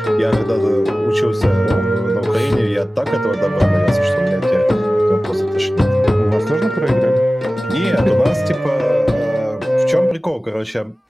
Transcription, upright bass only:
0, 0, Header, 1, 2, 480
1, 0, Start_track
1, 0, Tempo, 546448
1, 1248, Time_signature, 4, 2, 24, 8
1, 8885, End_track
2, 0, Start_track
2, 0, Title_t, "Upright bass"
2, 0, Program_c, 0, 32
2, 293, Note_on_c, 0, 55, 83
2, 473, Note_off_c, 0, 55, 0
2, 1251, Note_on_c, 0, 43, 100
2, 1432, Note_off_c, 0, 43, 0
2, 1490, Note_on_c, 0, 43, 83
2, 1672, Note_off_c, 0, 43, 0
2, 2206, Note_on_c, 0, 55, 93
2, 2389, Note_off_c, 0, 55, 0
2, 3165, Note_on_c, 0, 43, 122
2, 3348, Note_off_c, 0, 43, 0
2, 3403, Note_on_c, 0, 43, 98
2, 3587, Note_off_c, 0, 43, 0
2, 4128, Note_on_c, 0, 55, 87
2, 4311, Note_off_c, 0, 55, 0
2, 5084, Note_on_c, 0, 43, 121
2, 5268, Note_off_c, 0, 43, 0
2, 5333, Note_on_c, 0, 43, 93
2, 5514, Note_off_c, 0, 43, 0
2, 6049, Note_on_c, 0, 55, 83
2, 6231, Note_off_c, 0, 55, 0
2, 7009, Note_on_c, 0, 43, 110
2, 7191, Note_off_c, 0, 43, 0
2, 7252, Note_on_c, 0, 43, 94
2, 7433, Note_off_c, 0, 43, 0
2, 7972, Note_on_c, 0, 55, 77
2, 8153, Note_off_c, 0, 55, 0
2, 8885, End_track
0, 0, End_of_file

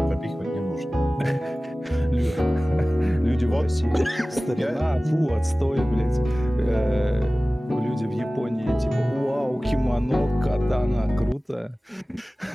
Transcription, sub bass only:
0, 0, Header, 1, 2, 480
1, 0, Start_track
1, 0, Tempo, 967742
1, 1180, Time_signature, 4, 2, 24, 8
1, 5617, End_track
2, 0, Start_track
2, 0, Title_t, "Sub bass"
2, 0, Program_c, 0, 38
2, 0, Note_on_c, 0, 37, 103
2, 82, Note_off_c, 0, 37, 0
2, 464, Note_on_c, 0, 37, 94
2, 561, Note_off_c, 0, 37, 0
2, 584, Note_on_c, 0, 49, 90
2, 681, Note_off_c, 0, 49, 0
2, 943, Note_on_c, 0, 38, 96
2, 1139, Note_off_c, 0, 38, 0
2, 1183, Note_on_c, 0, 39, 99
2, 2002, Note_off_c, 0, 39, 0
2, 2383, Note_on_c, 0, 39, 91
2, 2480, Note_off_c, 0, 39, 0
2, 2503, Note_on_c, 0, 51, 90
2, 2600, Note_off_c, 0, 51, 0
2, 2623, Note_on_c, 0, 39, 88
2, 2819, Note_off_c, 0, 39, 0
2, 2863, Note_on_c, 0, 35, 99
2, 3748, Note_off_c, 0, 35, 0
2, 4303, Note_on_c, 0, 35, 94
2, 4400, Note_off_c, 0, 35, 0
2, 4423, Note_on_c, 0, 47, 92
2, 4520, Note_off_c, 0, 47, 0
2, 4783, Note_on_c, 0, 31, 90
2, 4979, Note_off_c, 0, 31, 0
2, 5022, Note_on_c, 0, 32, 112
2, 5617, Note_off_c, 0, 32, 0
2, 5617, End_track
0, 0, End_of_file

